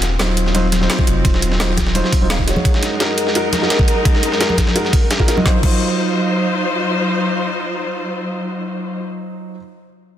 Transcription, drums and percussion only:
0.02 snare, closed hi-hat, ride
0.19 snare, closed hi-hat, ride
0.37 closed hi-hat, ride
0.46 snare
0.55 closed hi-hat, ride
0.72 snare, closed hi-hat, ride, high conga
0.81 snare
0.90 snare, closed hi-hat, ride
0.99 kick
1.07 closed hi-hat, ride
1.25 kick, closed hi-hat, ride
1.34 snare
1.42 closed hi-hat, ride
1.52 snare
1.60 snare, closed hi-hat, ride
1.77 kick, snare, closed hi-hat, ride, high conga
1.87 snare
1.95 closed hi-hat, ride
2.04 snare
2.12 kick, closed hi-hat, open hi-hat
2.30 snare, closed hi-hat, ride
2.39 kick
2.48 snare, closed hi-hat, ride
2.56 high conga
2.65 kick, closed hi-hat, ride
2.74 snare
2.83 snare, closed hi-hat, ride
3.00 snare, closed hi-hat, ride
3.18 closed hi-hat, ride
3.27 snare
3.35 closed hi-hat, ride
3.53 snare, closed hi-hat, ride, high conga
3.62 snare
3.70 snare, closed hi-hat, ride
3.79 kick
3.88 closed hi-hat, ride
4.05 kick, closed hi-hat, ride
4.15 snare
4.23 closed hi-hat, ride
4.32 snare
4.41 snare, closed hi-hat, ride
4.50 high conga
4.58 kick, snare, closed hi-hat, ride, high conga
4.67 snare
4.76 closed hi-hat, ride
4.85 snare
4.93 kick, closed hi-hat, open hi-hat
5.11 snare, closed hi-hat, ride
5.20 kick
5.28 snare, closed hi-hat, ride
5.37 high conga
5.46 kick, snare
5.63 kick, crash

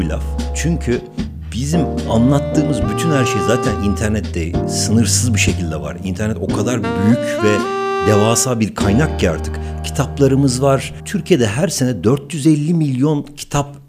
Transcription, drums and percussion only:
0.38 snare, hi-hat pedal
0.91 snare
1.18 brush sweep, snare
1.97 snare, hi-hat pedal
2.79 brush sweep
3.63 snare, hi-hat pedal
4.23 snare
4.53 brush sweep, snare
5.47 snare, hi-hat pedal
6.49 brush sweep, snare
7.58 snare, hi-hat pedal
8.80 snare, ride bell

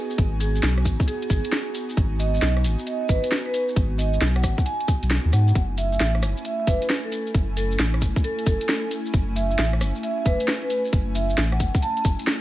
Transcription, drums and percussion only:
0.10 shaker
0.18 kick, closed hi-hat, shaker
0.41 open hi-hat, shaker
0.55 shaker
0.63 snare, closed hi-hat, shaker
0.78 cross-stick
0.85 kick, open hi-hat, shaker
1.00 kick, shaker
1.08 closed hi-hat, shaker
1.22 open hi-hat
1.30 kick, open hi-hat, shaker
1.45 closed hi-hat, shaker
1.52 snare, closed hi-hat, shaker
1.75 open hi-hat, shaker
1.89 shaker
1.97 kick, closed hi-hat, shaker
2.20 open hi-hat, shaker
2.34 shaker
2.42 snare, closed hi-hat, shaker
2.57 cross-stick
2.64 open hi-hat, shaker
2.79 shaker
2.87 closed hi-hat, shaker
3.09 kick, open hi-hat, shaker
3.24 closed hi-hat, shaker
3.32 snare, closed hi-hat, shaker
3.54 open hi-hat, shaker
3.69 shaker
3.76 kick, closed hi-hat, shaker
3.99 open hi-hat, shaker
4.13 shaker
4.21 snare, closed hi-hat, shaker
4.36 cross-stick, closed hi-hat
4.43 kick, cross-stick, open hi-hat, shaker
4.58 kick, shaker
4.66 closed hi-hat, shaker
4.80 open hi-hat
4.88 kick, open hi-hat, shaker
5.03 closed hi-hat, shaker
5.11 snare, closed hi-hat, shaker
5.33 cross-stick, open hi-hat, shaker
5.48 shaker
5.55 kick, closed hi-hat, shaker
5.78 open hi-hat, shaker
5.92 shaker
6.00 snare, closed hi-hat, shaker
6.15 cross-stick
6.23 cross-stick, open hi-hat, shaker
6.37 shaker
6.45 closed hi-hat, shaker
6.67 kick, open hi-hat, shaker
6.82 closed hi-hat, shaker
6.90 snare, closed hi-hat, shaker
7.12 open hi-hat, shaker
7.27 shaker
7.34 kick, closed hi-hat, shaker
7.57 open hi-hat, shaker
7.72 shaker
7.79 snare, closed hi-hat, shaker
7.94 cross-stick
8.02 kick, open hi-hat, shaker
8.16 kick, shaker
8.24 closed hi-hat, shaker
8.39 open hi-hat
8.46 kick, open hi-hat, shaker
8.61 closed hi-hat, shaker
8.69 snare, closed hi-hat, shaker
8.91 open hi-hat, shaker
9.06 shaker
9.14 kick, closed hi-hat, shaker
9.36 open hi-hat, shaker
9.51 shaker
9.59 snare, closed hi-hat, shaker
9.73 cross-stick
9.81 cross-stick, open hi-hat, shaker
9.96 shaker
10.03 closed hi-hat, shaker
10.26 kick, open hi-hat, shaker
10.40 closed hi-hat, shaker
10.48 snare, closed hi-hat, shaker
10.70 open hi-hat, shaker
10.85 shaker
10.93 kick, closed hi-hat, shaker
11.15 open hi-hat, shaker
11.30 shaker
11.38 snare, closed hi-hat, shaker
11.52 cross-stick
11.60 kick, open hi-hat, shaker
11.75 kick, shaker
11.82 closed hi-hat, shaker
11.97 open hi-hat
12.05 kick, open hi-hat, shaker
12.19 closed hi-hat, shaker
12.27 snare, closed hi-hat, shaker

